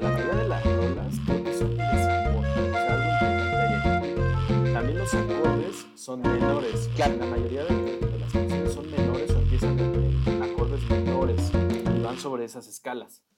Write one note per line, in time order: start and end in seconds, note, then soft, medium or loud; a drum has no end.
0.00 0.13 C2 medium
0.00 0.06 F4 medium
0.00 0.07 A4 medium
0.00 0.07 C5 medium
0.00 0.17 D#5 loud
0.00 high conga medium
0.00 short guiro medium
0.17 0.33 F4 medium
0.17 0.33 A4 medium
0.17 0.33 C5 medium
0.17 0.33 D#5 medium
0.17 short guiro medium
0.31 0.58 A#1 medium
0.31 0.46 C#5 medium
0.31 long guiro medium
0.48 0.93 C#5 medium
0.65 0.90 F2 medium
0.65 0.87 F4 medium
0.65 0.87 A#4 medium
0.65 0.88 C#5 medium
0.65 high conga medium
0.65 short guiro medium
0.81 low conga medium
0.81 short guiro medium
0.96 1.22 C#2 medium
0.96 long guiro medium
1.13 high conga medium
1.28 1.41 F2 medium
1.28 1.34 F4 medium
1.28 1.34 A#4 medium
1.28 1.35 C#5 medium
1.28 high conga medium
1.28 low conga medium
1.28 short guiro medium
1.45 1.62 F4 medium
1.45 1.62 A#4 medium
1.45 1.62 C#5 medium
1.45 short guiro medium
1.61 1.86 A#1 medium
1.61 cowbell loud
1.61 long guiro medium
1.79 1.94 F5 loud
1.92 2.18 F2 medium
1.92 2.15 F4 medium
1.92 2.15 A#4 medium
1.92 2.16 C#5 medium
1.92 2.27 F5 loud
1.92 cowbell medium
1.92 high conga medium
1.92 short guiro medium
2.09 short guiro medium
2.25 2.50 C#2 medium
2.25 2.33 D#5 loud
2.25 cowbell medium
2.25 long guiro medium
2.43 2.75 C#5 loud
2.56 2.70 F2 medium
2.56 2.62 F4 medium
2.56 2.62 A#4 medium
2.56 2.63 C5 medium
2.56 cowbell medium
2.56 high conga medium
2.56 short guiro medium
2.72 2.89 F4 medium
2.72 2.89 A#4 medium
2.72 2.90 C#5 medium
2.72 3.98 F5 loud
2.72 short guiro medium
2.89 3.15 A#1 loud
2.89 cowbell loud
2.89 long guiro medium
3.20 3.46 F2 medium
3.20 3.43 F4 medium
3.20 3.43 A#4 medium
3.20 3.44 C#5 loud
3.20 cowbell medium
3.20 high conga medium
3.20 short guiro medium
3.38 short guiro medium
3.52 3.78 C#2 medium
3.52 cowbell medium
3.52 long guiro medium
3.69 high conga medium
3.84 3.97 F2 medium
3.84 3.90 F4 medium
3.84 3.90 A#4 medium
3.84 3.91 C#5 medium
3.84 cowbell medium
3.84 high conga medium
3.84 low conga medium
3.84 short guiro medium
4.00 4.17 F4 medium
4.00 4.17 A#4 medium
4.00 4.17 C#5 medium
4.00 short guiro medium
4.16 4.43 F1 medium
4.16 4.33 C5 medium
4.16 cowbell loud
4.16 long guiro medium
4.33 4.47 A4 medium
4.48 4.74 C2 medium
4.48 4.71 F4 medium
4.48 4.71 A4 medium
4.48 4.64 A4 medium
4.48 4.72 C5 medium
4.48 cowbell medium
4.48 high conga medium
4.48 short guiro medium
4.64 4.81 C5 loud
4.64 short guiro medium
4.80 5.06 A1 medium
4.80 4.88 D#5 medium
4.80 cowbell medium
4.80 long guiro medium
4.95 5.26 C5 medium
5.12 5.26 A1 medium
5.12 5.18 F4 medium
5.12 5.19 A4 medium
5.12 5.19 C5 medium
5.12 cowbell medium
5.12 high conga medium
5.12 low timbale medium
5.12 short guiro medium
5.27 5.43 F4 medium
5.27 5.45 A4 medium
5.27 5.45 C5 medium
5.27 5.45 D#5 medium
5.27 short guiro medium
5.44 5.57 A#1 loud
5.44 5.55 F4 medium
5.44 5.55 A#4 medium
5.44 5.55 A#4 loud
5.44 5.55 C#5 medium
5.44 5.55 C#5 loud
5.44 high conga medium
5.44 high timbale loud
5.44 long guiro loud
6.23 6.36 A#1 medium
6.23 6.34 F4 loud
6.23 6.35 F4 loud
6.23 6.34 A#4 medium
6.23 6.35 A#4 medium
6.23 6.35 C#5 medium
6.23 6.35 C#5 loud
6.23 high conga medium
6.23 high timbale loud
6.23 long guiro medium
6.40 6.53 A#1 medium
6.40 6.51 F4 medium
6.40 6.51 A#4 medium
6.40 6.51 C#5 medium
6.40 high conga loud
6.40 high timbale medium
6.40 long guiro loud
6.72 6.98 A#1 medium
6.72 cowbell loud
6.72 long guiro medium
7.04 7.31 F2 loud
7.04 7.11 F4 medium
7.04 7.11 A#4 medium
7.04 7.11 C#5 medium
7.04 cowbell medium
7.04 high conga medium
7.04 short guiro medium
7.21 7.38 F4 medium
7.21 7.38 A#4 medium
7.21 7.38 C5 medium
7.21 short guiro medium
7.36 7.63 F2 medium
7.36 cowbell medium
7.36 long guiro medium
7.68 7.82 F2 medium
7.68 7.92 F4 medium
7.68 7.92 A#4 medium
7.68 7.92 C5 loud
7.68 cowbell medium
7.68 high conga medium
7.68 low timbale medium
7.68 short guiro medium
7.86 short guiro medium
8.01 8.27 A#1 medium
8.01 cowbell loud
8.01 long guiro medium
8.33 8.59 F2 medium
8.33 8.40 F4 medium
8.33 8.40 A#4 medium
8.33 8.40 C#5 medium
8.33 cowbell medium
8.33 high conga medium
8.33 short guiro medium
8.49 8.67 F4 medium
8.49 8.67 A#4 medium
8.49 8.67 C#5 medium
8.49 low conga medium
8.49 short guiro medium
8.65 8.91 F2 medium
8.65 cowbell loud
8.65 long guiro medium
8.97 9.10 F#1 loud
8.97 9.20 F4 medium
8.97 9.20 A#4 medium
8.97 9.20 C#5 loud
8.97 cowbell medium
8.97 high conga medium
8.97 low conga medium
8.97 short guiro medium
9.14 short guiro medium
9.29 9.55 F1 loud
9.29 cowbell loud
9.29 long guiro medium
9.62 9.88 C2 medium
9.62 9.68 F4 medium
9.62 9.68 A4 medium
9.62 9.68 C5 medium
9.62 cowbell medium
9.62 high conga medium
9.62 short guiro medium
9.78 9.95 F4 medium
9.78 9.95 A4 medium
9.78 9.95 C5 medium
9.78 short guiro medium
9.94 10.19 C2 loud
9.94 cowbell loud
9.94 long guiro medium
10.26 10.39 F2 medium
10.26 10.49 F4 medium
10.26 10.49 A4 medium
10.26 10.49 C5 medium
10.26 cowbell medium
10.26 high conga medium
10.26 short guiro medium
10.43 short guiro medium
10.58 10.84 A#1 loud
10.58 cowbell loud
10.58 long guiro medium
10.89 11.15 F2 loud
10.89 10.96 F4 medium
10.89 10.96 A#4 medium
10.89 10.96 C#5 loud
10.89 cowbell medium
10.89 high conga medium
10.89 short guiro medium
11.06 11.23 F4 medium
11.06 11.23 A#4 medium
11.06 11.24 C#5 medium
11.06 low conga medium
11.06 short guiro medium
11.21 11.47 F2 loud
11.21 cowbell medium
11.21 long guiro medium
11.38 high timbale loud
11.53 11.66 F2 loud
11.53 11.76 F4 medium
11.53 11.77 A#4 medium
11.53 11.77 C#5 loud
11.53 cowbell medium
11.53 high conga medium
11.53 low conga medium
11.53 low timbale medium
11.53 short guiro medium
11.70 low timbale medium
11.70 short guiro medium
11.85 12.01 A#1 medium
11.85 12.01 F4 medium
11.85 12.01 A#4 medium
11.85 12.01 C#5 medium
11.85 low conga loud
11.85 low timbale loud
11.85 long guiro loud